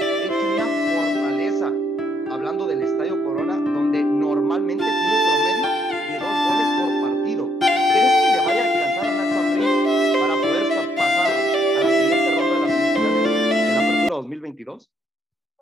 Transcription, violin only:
0.01 D5
0.31 C5
0.57 E5
4.80 A5
5.63 G5
5.92 F5
6.20 A5
7.61 G5
7.67 F5
7.76 G5
8.48 F5
9.04 E5
9.59 C5
9.87 E5
10.14 C5
10.42 D5
10.70 E5
10.98 F5
11.26 E5
11.54 D5
11.82 E5
12.12 F5
12.40 C5
12.67 E5
12.95 C5
13.25 D5
13.51 E5
13.80 F5

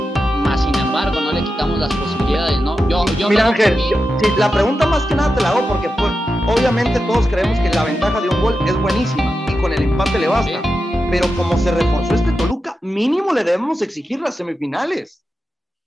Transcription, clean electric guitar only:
Already playing: C5
0.16 G4
0.74 G4
1.13 A#4
1.32 G#4
1.91 G4
3.36 D5
3.65 C5
4.24 C5
4.53 G#4
4.82 G4
5.40 G4
5.98 A#4
6.57 G4
6.86 F4
7.44 F4
7.91 D#4
8.02 D5
8.31 C5
8.90 C5
9.19 G4
10.06 G4
10.64 F4
11.81 F4

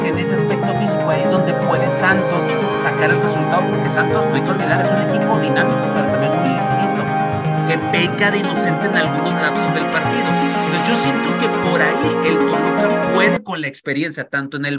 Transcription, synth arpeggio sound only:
0.01 G#3
0.13 G#2
0.38 D#3
0.51 C4
0.63 G3
0.75 C3
0.88 G3
1.00 G#3
1.13 C3
1.25 G#3
1.37 D#3
1.62 G3
1.75 C3
1.87 D#3
1.99 G#3
2.12 G#2
2.36 D#3
2.49 C4
2.61 G3
2.74 C3
2.86 G3
2.99 G#3
3.11 C3
3.23 G#3
3.36 D#3
3.60 G3
3.73 C3
3.85 D#3
3.98 G#3
4.10 G#2
4.35 D#3
4.47 C4
4.59 G3
4.72 C3
4.84 G3
4.97 G#3
5.09 C3
5.21 G#3
5.34 D#3
5.58 G3
5.71 C3
5.83 D#3
5.96 G#3
6.08 G#2
6.33 D#3
6.45 C4
6.58 G3
6.70 C3
6.82 G3
6.95 G#3
7.07 C3
7.20 G#3
7.32 G#2
7.45 D#3
7.57 D#3
7.69 G#3
7.82 G#2
7.94 G3
8.07 A#2
8.31 F3
8.44 C#4
8.56 G#3
8.68 D#3
8.81 G#3
8.93 A#3
9.06 C#3
9.18 A#3
9.31 F3
9.55 G#3
9.68 D#3
9.80 F3
9.92 A#3
10.05 A#2
10.30 F3
10.42 C#4
10.54 G#3
10.67 D#3
10.79 G#3
10.91 A#3
11.04 C#3
11.16 A#3
11.29 F3
11.54 G#3
11.66 D#3
11.78 F3
11.91 A#3
12.03 A#2
12.28 F3
12.40 C#4
12.53 G#3
12.65 D#3
12.78 G#3
12.90 A#3
13.03 C#3
13.15 A#3
13.27 F3

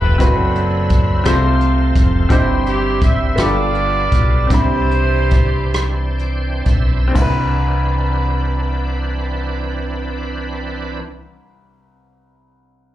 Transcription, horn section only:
Already playing: B4
0.22 C4 D4 A4
2.67 G4
3.03 E5
3.39 F4 B4 D5
4.51 E4 G4 C5

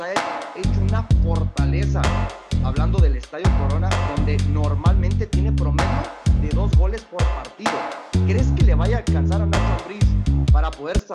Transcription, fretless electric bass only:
0.64 F#1
1.11 F#1
1.58 C#2
2.05 F#1
2.52 E1
2.77 A1
3.45 F#1
4.17 F#1
4.86 F#1
5.33 C#2
5.80 F#1
6.26 E1
6.52 A1
8.14 F#2
8.39 C#2
8.61 A1
9.08 E2
9.55 A1
10.02 G1
10.27 C#2
10.95 A1

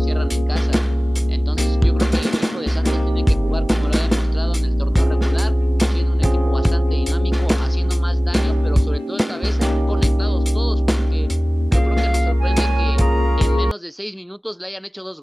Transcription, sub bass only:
Already playing: C2
0.31 C2
1.58 C2
2.66 C2
3.27 G1
3.69 A#1
4.95 C2
6.65 C2
7.07 C2
8.34 C2
9.42 C2
10.03 C2
11.30 D#2
11.72 C2
13.41 C2

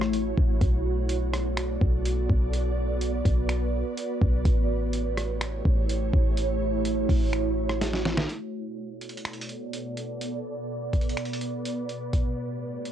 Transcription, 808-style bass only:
Already playing: A1
0.38 A1
0.61 B1
1.81 B1
2.29 B1
3.25 B1
4.22 B1
4.45 A1
5.65 A1
6.13 A1
7.09 A1

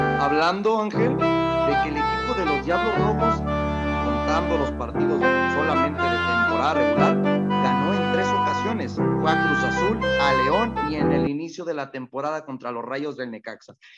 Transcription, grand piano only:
Already playing: D2 D3 A3 B3 G4
0.93 C2 C3 E3 G3 C4 G4
2.95 D2 D3 F#3 A3 F#4
4.94 F2 C3 F3 G#3 F4
6.96 G1 G2 D3 G3 B3 G4
8.97 C2 C3 E3 G3 C4 G4
10.98 E2 E3 G3 B3
11.03 G4

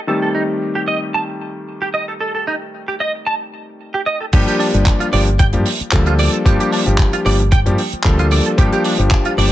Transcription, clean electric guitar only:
0.08 A4
0.22 A4
0.35 D#4
0.75 G4
0.88 D#5
1.14 A5
1.82 G4
1.94 D#5
2.08 A4
2.20 A4
2.35 A4
2.47 D#4
2.88 G4
3.00 D#5
3.27 A5
3.94 G4
4.06 D#5
4.21 A4
4.33 G4
4.47 G4
4.60 D4
5.00 F4
5.13 D5
5.39 G5
6.07 F4
6.19 D5
6.33 A4
6.46 G4
6.60 G4
6.72 D4
7.13 F4
7.26 D5
7.52 G5
8.19 F4
8.32 D5
8.46 A4
8.59 G4
8.73 G4
8.85 D4
9.26 F4
9.38 D5

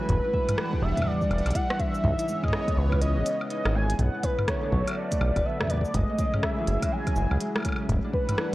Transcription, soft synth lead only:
Already playing: B4
0.82 E5
1.07 D5
1.55 F#5
1.80 E5
2.43 D#5
2.77 B4
3.01 D#5
3.50 D#5
3.75 G#5
3.99 F#5
4.23 B4
4.48 C#5
4.97 D5
5.45 E5
5.70 D5
5.94 D#5
6.43 E5
6.92 G#5
8.14 B4

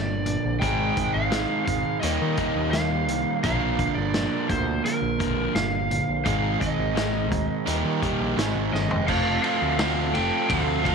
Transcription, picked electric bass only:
Already playing: G1
0.45 A#1
0.62 G#1
1.15 G#1
1.68 G#1
2.03 D#2
2.22 D#3
2.56 D#2
3.09 C2
3.44 A#1
3.97 G1
4.50 D2
5.02 A#1
5.55 G1
6.08 A#1
6.26 G#1
6.79 G#1
7.32 D2
7.67 D#2
7.85 D#3
8.19 A#1
8.37 G#1
8.56 G#1
8.73 G1
8.91 F1
9.08 F1
9.62 D2
10.14 F1
10.50 D2

